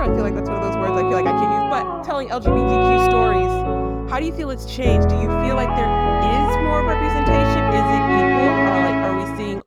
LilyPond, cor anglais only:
\new Staff \with { instrumentName = "Cor anglais" } { \time 6/8 \key a \major \tempo 4. = 50 r8 e'8 fis'8 gis'4 r8 | fis'2 r4 | r8 e'16 e'16 gis'4 b'8 a'8~ | a'8 gis'8 fis'8 e'4 r8 | }